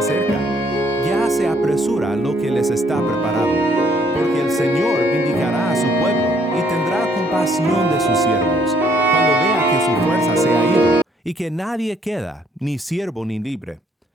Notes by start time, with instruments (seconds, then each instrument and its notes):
Already playing: grand piano G#2 C4 D#4 G#4, cello D#4
0.08 violin D#5
0.27 grand piano C#2, cello F4, violin C#5
0.71 grand piano F4 G#4
1.14 grand piano C#4 F4 G#4
1.56 cello G#3, grand piano C#4 F4 G#4
2.02 grand piano F4 G#4
2.50 grand piano C#4 F4 G#4
2.94 grand piano A#1, cello D#4, violin C5
3.36 grand piano C#4 F4 A#4, violin A#4
3.76 grand piano C#4 F4 A#4, violin C5
4.15 cello C#4, grand piano C#4 F4 A#4, violin C#5
4.56 grand piano C#4 F4 A#4
4.95 cello C4, grand piano C#4 F4 A#4
5.33 grand piano A#1, cello A#3, violin D#5
5.72 grand piano C4 F#4 D#5
6.12 grand piano C4 F#4 D#5
6.51 cello C4, grand piano C4 F#4 D#5, violin A#4
6.90 grand piano C4 F#4 D#5
7.28 grand piano C4 F#4 D#5, cello D#4
7.67 grand piano A1, cello F4, violin C5
8.05 grand piano C4 D#4 D#5
8.42 grand piano C4 D#4 D#5, cello D#4
8.80 grand piano C4 D#4 D#5, cello F#4, violin A4
9.19 grand piano C4 D#4 D#5
9.57 grand piano C4 D#4 D#5, cello F4
9.96 grand piano A#1, cello D#4, violin A#4
10.35 grand piano A#3 F4 A#4, violin C5
10.74 grand piano A#3 F4 A#4, violin C#5